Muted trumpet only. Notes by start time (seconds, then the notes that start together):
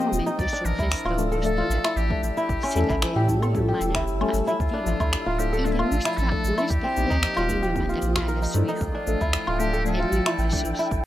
0.39 D5
0.65 A#4
1.45 A4
1.97 G4
2.23 G4
4.61 F4
5.39 G4
5.65 F4
5.72 E4
5.79 F4
6.18 A4
6.70 G4
8.81 F4
9.60 G4
9.86 A4
10.91 A4